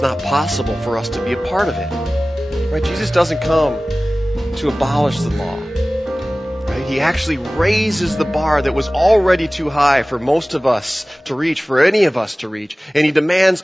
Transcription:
Already playing: upright bass F2, grand piano A3 C4 D4 F4 A4
0.08 vibraphone D#5
0.19 upright bass G2, hi-hat pedal, ride
0.23 vibraphone F5
0.51 grand piano A3 C4 D4 F4 G4, kick, ride
0.65 upright bass A2, ride
0.70 vibraphone D5
1.01 vibraphone A#4
1.11 upright bass G2, grand piano A#3 B3 D#4 F4 G4, vibraphone B4, ride
1.27 upright bass F2
1.43 upright bass D#2, vibraphone D#5
1.58 upright bass D#2, vibraphone F5, hi-hat pedal, ride
1.91 grand piano A#3 B3 D#4 F4 A#4, snare, ride
2.05 upright bass C#2, vibraphone C#5, hi-hat pedal, ride
2.37 vibraphone G#4, ride
2.51 upright bass C2, vibraphone A#4, snare, ride
2.82 grand piano A#3 C4 D4 D#4 G4, vibraphone D5, kick, crash
2.97 upright bass A#1, hi-hat pedal
3.29 vibraphone D#5, ride
3.43 upright bass G#1, grand piano A#3 C4 D4 D#4 A#4, ride
3.64 vibraphone G#4
3.75 vibraphone A#4, muted upright bass stroke
3.88 upright bass G1, ride
4.35 upright bass C2, snare
4.52 snare
4.67 grand piano A#3 C4 D4 D#4 G4, snare
4.81 upright bass A#1, hi-hat pedal, high tom
4.99 mid tom
5.15 vibraphone G#4, mid tom
5.29 upright bass D2, kick, crash
5.62 vibraphone A#4
5.71 upright bass D2, vibraphone B4
5.76 vibraphone C5, hi-hat pedal, ride
6.06 grand piano A#3 C4 D4 D#4 G4, ride
6.21 upright bass C2, ride
6.67 upright bass F2, grand piano G#3 C4 D#4 F4 G4, ride
7.00 snare
7.13 upright bass D#2, hi-hat pedal, ride
7.45 grand piano B3 D4 D#4 F4 G4, snare, ride
7.58 upright bass G2
7.75 high tom
7.90 grand piano C3, high tom
8.00 grand piano C4
8.05 upright bass C2, grand piano A#3, vibraphone D#5, kick, crash
8.12 grand piano D#4
8.19 grand piano A#4
8.37 cymbal swell
8.52 grand piano D5
8.59 grand piano F5
8.67 grand piano A#5
8.77 grand piano D6
8.87 grand piano F6
8.98 grand piano A#6
9.09 grand piano D7

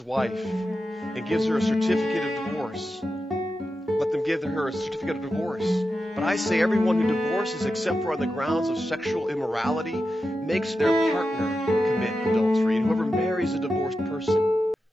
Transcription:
0.16 nylon-string guitar A3
0.45 cello F#3, nylon-string guitar A4
0.66 cello A3
0.72 cello G#3
1.02 nylon-string guitar C#4
1.31 cello A3, nylon-string guitar A4
1.60 nylon-string guitar A3
1.89 cello C#4, nylon-string guitar A4
2.45 nylon-string guitar A3
2.74 nylon-string guitar F#4
3.02 nylon-string guitar C#4
3.31 nylon-string guitar F#4
3.60 nylon-string guitar C#4
3.88 nylon-string guitar A4
4.45 nylon-string guitar C#4
4.73 nylon-string guitar A4
5.02 nylon-string guitar C#4
5.31 nylon-string guitar A3
5.60 cello F#3, nylon-string guitar A4
5.90 cello G#3
6.17 nylon-string guitar D4
6.46 cello A3, nylon-string guitar A4
6.74 nylon-string guitar A3
7.03 cello B3, nylon-string guitar A4
7.60 nylon-string guitar A3
7.90 nylon-string guitar F#4
8.19 nylon-string guitar B3
8.48 nylon-string guitar E4
8.77 nylon-string guitar B3
9.05 nylon-string guitar A4
9.64 nylon-string guitar B3
9.93 nylon-string guitar A4
10.23 nylon-string guitar C#4
10.51 nylon-string guitar A3
10.80 cello E4, nylon-string guitar A4
11.11 cello C#4
11.39 nylon-string guitar C#4
11.67 cello B3, nylon-string guitar A4
11.96 nylon-string guitar A3
12.26 cello A3, nylon-string guitar A4
12.84 nylon-string guitar A3
13.13 nylon-string guitar F#4
13.42 nylon-string guitar C#4
13.70 nylon-string guitar F#4
13.99 nylon-string guitar C#4
14.28 nylon-string guitar A4

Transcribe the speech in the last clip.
wife and gives her a certificate of divorce, let them give her a certificate of divorce. But I say everyone who divorces except for on the grounds of sexual immorality makes their partner commit adultery. And whoever marries a divorced person